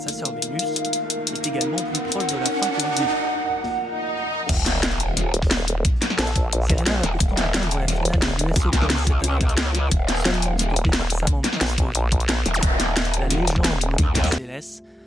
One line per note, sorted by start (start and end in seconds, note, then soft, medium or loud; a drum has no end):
0.00 4.45 D#4 medium
0.00 4.45 A#4 medium
0.00 1.75 F5 medium
0.00 riser medium
0.08 closed hi-hat loud
0.25 closed hi-hat medium
0.42 closed hi-hat medium
0.59 closed hi-hat medium
0.76 closed hi-hat loud
0.85 closed hi-hat soft
0.93 closed hi-hat medium
1.10 closed hi-hat medium
1.27 closed hi-hat medium
1.35 closed hi-hat soft
1.44 closed hi-hat loud
1.61 closed hi-hat medium
1.78 4.46 F#5 medium
1.78 closed hi-hat medium
1.95 closed hi-hat medium
2.12 closed hi-hat loud
2.20 closed hi-hat soft
2.29 closed hi-hat medium
2.46 closed hi-hat medium
2.63 closed hi-hat medium
2.80 closed hi-hat medium
2.97 closed hi-hat medium
3.81 swell medium
4.49 5.33 D#1 loud
4.49 kick loud
4.49 closed hi-hat loud
4.49 crash loud
4.49 sub drop medium
4.66 snare soft
4.66 closed hi-hat medium
4.83 snare loud
4.83 closed hi-hat loud
4.92 closed hi-hat soft
5.00 closed hi-hat medium
5.17 snare soft
5.17 closed hi-hat medium
5.34 5.83 D#1 loud
5.34 closed hi-hat medium
5.42 kick loud
5.51 snare loud
5.51 closed hi-hat loud
5.68 closed hi-hat medium
5.85 kick loud
5.85 closed hi-hat medium
6.02 snare soft
6.02 closed hi-hat medium
6.10 snare soft
6.19 7.02 A#1 medium
6.19 snare loud
6.19 closed hi-hat loud
6.27 closed hi-hat soft
6.36 kick loud
6.36 closed hi-hat medium
6.53 closed hi-hat medium
6.70 kick loud
6.70 closed hi-hat medium
6.78 closed hi-hat soft
6.86 snare loud
6.86 closed hi-hat medium
7.03 7.19 D#1 medium
7.03 snare soft
7.03 closed hi-hat medium
7.20 8.04 D#1 loud
7.20 kick loud
7.20 closed hi-hat medium
7.37 snare soft
7.37 closed hi-hat medium
7.54 snare loud
7.54 closed hi-hat medium
7.63 closed hi-hat soft
7.71 closed hi-hat medium
7.88 snare soft
7.88 closed hi-hat medium
8.05 8.55 D#1 loud
8.05 closed hi-hat medium
8.14 kick loud
8.22 snare loud
8.22 closed hi-hat medium
8.39 closed hi-hat medium
8.56 9.90 C#2 loud
8.56 kick loud
8.56 closed hi-hat medium
8.73 kick medium
8.73 snare soft
8.73 closed hi-hat medium
8.81 snare soft
8.90 snare loud
8.90 closed hi-hat medium
8.98 closed hi-hat soft
9.07 kick loud
9.07 closed hi-hat medium
9.24 closed hi-hat medium
9.41 kick loud
9.41 closed hi-hat medium
9.49 closed hi-hat soft
9.58 snare loud
9.58 closed hi-hat medium
9.75 snare soft
9.75 closed hi-hat medium
9.91 10.75 D#1 loud
9.91 kick loud
9.91 closed hi-hat medium
10.08 snare soft
10.08 closed hi-hat medium
10.25 snare loud
10.25 closed hi-hat medium
10.34 closed hi-hat soft
10.42 closed hi-hat medium
10.59 snare soft
10.59 closed hi-hat medium
10.76 11.26 D#1 loud
10.76 closed hi-hat medium
10.85 kick loud
10.93 snare loud
10.93 closed hi-hat medium
11.10 closed hi-hat medium
11.27 kick loud
11.27 closed hi-hat medium
11.44 snare soft
11.44 closed hi-hat medium
11.53 snare soft
11.61 12.44 A#1 loud
11.61 snare loud
11.61 closed hi-hat loud
11.70 closed hi-hat soft
11.78 kick loud
11.78 closed hi-hat medium
11.95 closed hi-hat medium
12.12 kick loud
12.12 closed hi-hat medium
12.20 closed hi-hat soft
12.29 snare loud
12.29 closed hi-hat medium
12.46 12.61 D#1 loud
12.46 snare soft
12.46 closed hi-hat medium
12.54 zap medium
12.63 13.46 D#1 loud
12.63 kick loud
12.63 closed hi-hat loud
12.80 snare soft
12.80 closed hi-hat medium
12.97 snare loud
12.97 closed hi-hat loud
13.05 closed hi-hat soft
13.14 closed hi-hat medium
13.30 snare soft
13.30 closed hi-hat medium
13.47 13.97 D#1 loud
13.47 closed hi-hat medium
13.56 kick loud
13.64 snare loud
13.64 closed hi-hat loud
13.81 closed hi-hat medium
13.98 14.31 D#2 loud
13.98 kick loud
13.98 closed hi-hat medium
14.15 kick medium
14.15 snare soft
14.15 closed hi-hat medium
14.24 snare soft
14.24 closed hi-hat soft
14.32 14.38 D#2 loud
14.32 snare loud
14.32 closed hi-hat loud